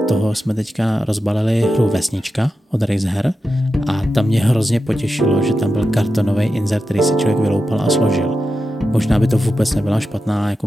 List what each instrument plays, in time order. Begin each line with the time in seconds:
Already playing: grand piano F#3 B3 C4 D#4 A4
1.62 grand piano E3 A3 D4 G4 A4
3.45 upright bass C3
3.74 upright bass D3
4.03 upright bass C#3
4.93 upright bass D3
5.19 grand piano C3 F3 A#3 E4 G4
5.82 upright bass A2
6.98 grand piano D3 G3 C4 F4 A4
7.87 grand piano D3 G3 C4 F4 A4
8.81 upright bass A2
9.11 upright bass C3
9.71 upright bass D3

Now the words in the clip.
toho jsme teďka rozbalili hru Vesnička od Razer a tam mě hrozně potěšilo, že tam byl kartonový insert, který si člověk vyloupal a složil. Možná by to vůbec nebyla špatná jako